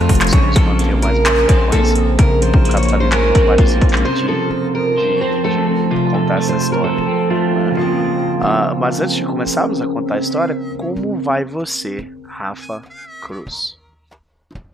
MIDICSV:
0, 0, Header, 1, 6, 480
1, 0, Start_track
1, 0, Key_signature, -5, "minor"
1, 0, Tempo, 465116
1, 336, Time_signature, 4, 2, 24, 8
1, 14135, End_track
2, 0, Start_track
2, 0, Title_t, "Steel-string acoustic guitar"
2, 0, Program_c, 0, 25
2, 0, Note_on_c, 0, 65, 90
2, 307, Note_off_c, 0, 65, 0
2, 336, Note_on_c, 0, 73, 103
2, 546, Note_off_c, 0, 73, 0
2, 578, Note_on_c, 0, 69, 79
2, 787, Note_off_c, 0, 69, 0
2, 1057, Note_on_c, 0, 70, 84
2, 1508, Note_off_c, 0, 70, 0
2, 1538, Note_on_c, 0, 72, 68
2, 1746, Note_off_c, 0, 72, 0
2, 1777, Note_on_c, 0, 69, 90
2, 1986, Note_off_c, 0, 69, 0
2, 2259, Note_on_c, 0, 70, 82
2, 2467, Note_off_c, 0, 70, 0
2, 2499, Note_on_c, 0, 72, 72
2, 2836, Note_off_c, 0, 72, 0
2, 2858, Note_on_c, 0, 73, 67
2, 3067, Note_off_c, 0, 73, 0
2, 3098, Note_on_c, 0, 72, 78
2, 3202, Note_off_c, 0, 72, 0
2, 3219, Note_on_c, 0, 70, 89
2, 3669, Note_off_c, 0, 70, 0
2, 3700, Note_on_c, 0, 65, 79
2, 4149, Note_off_c, 0, 65, 0
2, 4178, Note_on_c, 0, 72, 98
2, 4386, Note_off_c, 0, 72, 0
2, 4419, Note_on_c, 0, 69, 76
2, 4627, Note_off_c, 0, 69, 0
2, 4899, Note_on_c, 0, 70, 78
2, 5349, Note_off_c, 0, 70, 0
2, 5378, Note_on_c, 0, 72, 72
2, 5587, Note_off_c, 0, 72, 0
2, 5618, Note_on_c, 0, 69, 87
2, 5827, Note_off_c, 0, 69, 0
2, 6100, Note_on_c, 0, 65, 80
2, 6308, Note_off_c, 0, 65, 0
2, 6337, Note_on_c, 0, 69, 75
2, 6675, Note_off_c, 0, 69, 0
2, 6698, Note_on_c, 0, 72, 68
2, 6907, Note_off_c, 0, 72, 0
2, 6936, Note_on_c, 0, 70, 78
2, 7041, Note_off_c, 0, 70, 0
2, 7057, Note_on_c, 0, 69, 89
2, 7508, Note_off_c, 0, 69, 0
2, 7537, Note_on_c, 0, 65, 85
2, 7988, Note_off_c, 0, 65, 0
2, 8018, Note_on_c, 0, 65, 80
2, 9416, Note_off_c, 0, 65, 0
2, 14135, End_track
3, 0, Start_track
3, 0, Title_t, "Ambient pad"
3, 0, Program_c, 1, 92
3, 0, Note_on_c, 1, 53, 82
3, 0, Note_on_c, 1, 60, 74
3, 0, Note_on_c, 1, 81, 88
3, 298, Note_off_c, 1, 53, 0
3, 298, Note_off_c, 1, 81, 0
3, 299, Note_off_c, 1, 60, 0
3, 338, Note_on_c, 1, 70, 89
3, 338, Note_on_c, 1, 72, 71
3, 339, Note_on_c, 1, 49, 78
3, 4139, Note_off_c, 1, 49, 0
3, 4139, Note_off_c, 1, 70, 0
3, 4178, Note_on_c, 1, 53, 81
3, 4178, Note_on_c, 1, 81, 87
3, 7976, Note_off_c, 1, 72, 0
3, 7979, Note_off_c, 1, 53, 0
3, 7979, Note_off_c, 1, 81, 0
3, 8015, Note_on_c, 1, 49, 80
3, 8016, Note_on_c, 1, 60, 75
3, 8016, Note_on_c, 1, 70, 89
3, 11835, Note_off_c, 1, 49, 0
3, 11836, Note_off_c, 1, 60, 0
3, 11836, Note_off_c, 1, 70, 0
3, 14135, End_track
4, 0, Start_track
4, 0, Title_t, "Clean electric guitar"
4, 0, Program_c, 2, 27
4, 0, Note_on_c, 2, 57, 91
4, 0, Note_on_c, 2, 60, 81
4, 0, Note_on_c, 2, 72, 87
4, 335, Note_on_c, 2, 49, 92
4, 336, Note_off_c, 2, 60, 0
4, 337, Note_off_c, 2, 57, 0
4, 337, Note_off_c, 2, 72, 0
4, 576, Note_on_c, 2, 53, 81
4, 817, Note_on_c, 2, 58, 77
4, 1297, Note_on_c, 2, 61, 84
4, 1533, Note_off_c, 2, 58, 0
4, 1536, Note_off_c, 2, 49, 0
4, 1537, Note_on_c, 2, 60, 81
4, 1772, Note_off_c, 2, 53, 0
4, 1776, Note_on_c, 2, 58, 91
4, 2259, Note_on_c, 2, 49, 88
4, 2497, Note_off_c, 2, 61, 0
4, 2497, Note_on_c, 2, 53, 72
4, 2723, Note_off_c, 2, 58, 0
4, 2735, Note_on_c, 2, 58, 79
4, 2736, Note_off_c, 2, 60, 0
4, 3217, Note_on_c, 2, 61, 86
4, 3457, Note_on_c, 2, 60, 86
4, 3458, Note_off_c, 2, 49, 0
4, 3686, Note_off_c, 2, 58, 0
4, 3696, Note_off_c, 2, 53, 0
4, 3699, Note_on_c, 2, 58, 86
4, 4176, Note_off_c, 2, 60, 0
4, 4176, Note_on_c, 2, 48, 82
4, 4177, Note_off_c, 2, 58, 0
4, 4177, Note_off_c, 2, 61, 0
4, 4416, Note_on_c, 2, 53, 73
4, 5135, Note_on_c, 2, 72, 80
4, 5375, Note_on_c, 2, 60, 82
4, 5376, Note_off_c, 2, 48, 0
4, 5612, Note_off_c, 2, 53, 0
4, 5616, Note_on_c, 2, 57, 85
4, 6095, Note_on_c, 2, 48, 94
4, 6335, Note_off_c, 2, 72, 0
4, 6337, Note_on_c, 2, 53, 73
4, 6564, Note_off_c, 2, 57, 0
4, 6576, Note_off_c, 2, 60, 0
4, 6576, Note_on_c, 2, 57, 76
4, 7060, Note_on_c, 2, 72, 82
4, 7295, Note_on_c, 2, 60, 77
4, 7296, Note_off_c, 2, 48, 0
4, 7523, Note_off_c, 2, 57, 0
4, 7536, Note_off_c, 2, 53, 0
4, 7536, Note_on_c, 2, 57, 85
4, 7953, Note_on_c, 2, 49, 80
4, 7995, Note_on_c, 2, 53, 79
4, 8016, Note_off_c, 2, 57, 0
4, 8016, Note_off_c, 2, 60, 0
4, 8018, Note_off_c, 2, 72, 0
4, 8036, Note_on_c, 2, 58, 76
4, 8077, Note_on_c, 2, 60, 94
4, 11773, Note_off_c, 2, 49, 0
4, 11815, Note_off_c, 2, 53, 0
4, 11856, Note_off_c, 2, 58, 0
4, 11897, Note_off_c, 2, 60, 0
4, 14135, End_track
5, 0, Start_track
5, 0, Title_t, "808-style bass"
5, 0, Program_c, 3, 38
5, 96, Note_on_c, 3, 29, 101
5, 326, Note_off_c, 3, 29, 0
5, 336, Note_on_c, 3, 34, 109
5, 566, Note_off_c, 3, 34, 0
5, 576, Note_on_c, 3, 34, 103
5, 1498, Note_off_c, 3, 34, 0
5, 1537, Note_on_c, 3, 34, 105
5, 1767, Note_off_c, 3, 34, 0
5, 1778, Note_on_c, 3, 34, 107
5, 2238, Note_off_c, 3, 34, 0
5, 2257, Note_on_c, 3, 34, 108
5, 2602, Note_off_c, 3, 34, 0
5, 2617, Note_on_c, 3, 34, 104
5, 3423, Note_off_c, 3, 34, 0
5, 3457, Note_on_c, 3, 34, 105
5, 3687, Note_off_c, 3, 34, 0
5, 3697, Note_on_c, 3, 34, 111
5, 3927, Note_off_c, 3, 34, 0
5, 3937, Note_on_c, 3, 34, 100
5, 4167, Note_off_c, 3, 34, 0
5, 14135, End_track
6, 0, Start_track
6, 0, Title_t, "Drums"
6, 96, Note_on_c, 9, 36, 92
6, 96, Note_on_c, 9, 42, 47
6, 96, Note_on_c, 9, 46, 85
6, 156, Note_off_c, 9, 42, 0
6, 156, Note_on_c, 9, 42, 59
6, 199, Note_off_c, 9, 36, 0
6, 199, Note_off_c, 9, 46, 0
6, 216, Note_off_c, 9, 42, 0
6, 216, Note_on_c, 9, 39, 95
6, 216, Note_on_c, 9, 42, 70
6, 277, Note_off_c, 9, 42, 0
6, 277, Note_on_c, 9, 42, 79
6, 319, Note_off_c, 9, 39, 0
6, 337, Note_off_c, 9, 42, 0
6, 337, Note_on_c, 9, 36, 110
6, 337, Note_on_c, 9, 42, 84
6, 440, Note_off_c, 9, 36, 0
6, 440, Note_off_c, 9, 42, 0
6, 576, Note_on_c, 9, 36, 94
6, 577, Note_on_c, 9, 42, 70
6, 680, Note_off_c, 9, 36, 0
6, 680, Note_off_c, 9, 42, 0
6, 817, Note_on_c, 9, 42, 74
6, 921, Note_off_c, 9, 42, 0
6, 1057, Note_on_c, 9, 42, 73
6, 1160, Note_off_c, 9, 42, 0
6, 1297, Note_on_c, 9, 42, 77
6, 1298, Note_on_c, 9, 39, 114
6, 1400, Note_off_c, 9, 42, 0
6, 1401, Note_off_c, 9, 39, 0
6, 1537, Note_on_c, 9, 36, 86
6, 1537, Note_on_c, 9, 42, 77
6, 1640, Note_off_c, 9, 36, 0
6, 1640, Note_off_c, 9, 42, 0
6, 1777, Note_on_c, 9, 42, 80
6, 1880, Note_off_c, 9, 42, 0
6, 2017, Note_on_c, 9, 42, 75
6, 2121, Note_off_c, 9, 42, 0
6, 2257, Note_on_c, 9, 36, 111
6, 2258, Note_on_c, 9, 42, 86
6, 2360, Note_off_c, 9, 36, 0
6, 2361, Note_off_c, 9, 42, 0
6, 2497, Note_on_c, 9, 42, 74
6, 2601, Note_off_c, 9, 42, 0
6, 2617, Note_on_c, 9, 36, 89
6, 2720, Note_off_c, 9, 36, 0
6, 2737, Note_on_c, 9, 42, 64
6, 2798, Note_off_c, 9, 42, 0
6, 2798, Note_on_c, 9, 42, 63
6, 2858, Note_off_c, 9, 42, 0
6, 2858, Note_on_c, 9, 42, 66
6, 2918, Note_off_c, 9, 42, 0
6, 2918, Note_on_c, 9, 42, 66
6, 2978, Note_off_c, 9, 42, 0
6, 2978, Note_on_c, 9, 42, 70
6, 3081, Note_off_c, 9, 42, 0
6, 3217, Note_on_c, 9, 39, 112
6, 3217, Note_on_c, 9, 42, 75
6, 3320, Note_off_c, 9, 42, 0
6, 3321, Note_off_c, 9, 39, 0
6, 3456, Note_on_c, 9, 36, 89
6, 3457, Note_on_c, 9, 42, 78
6, 3560, Note_off_c, 9, 36, 0
6, 3560, Note_off_c, 9, 42, 0
6, 3697, Note_on_c, 9, 36, 94
6, 3697, Note_on_c, 9, 42, 75
6, 3800, Note_off_c, 9, 36, 0
6, 3800, Note_off_c, 9, 42, 0
6, 3936, Note_on_c, 9, 36, 87
6, 3937, Note_on_c, 9, 42, 45
6, 4016, Note_off_c, 9, 42, 0
6, 4016, Note_on_c, 9, 42, 59
6, 4040, Note_off_c, 9, 36, 0
6, 4056, Note_on_c, 9, 39, 89
6, 4096, Note_off_c, 9, 42, 0
6, 4096, Note_on_c, 9, 42, 78
6, 4159, Note_off_c, 9, 39, 0
6, 4199, Note_off_c, 9, 42, 0
6, 14135, End_track
0, 0, End_of_file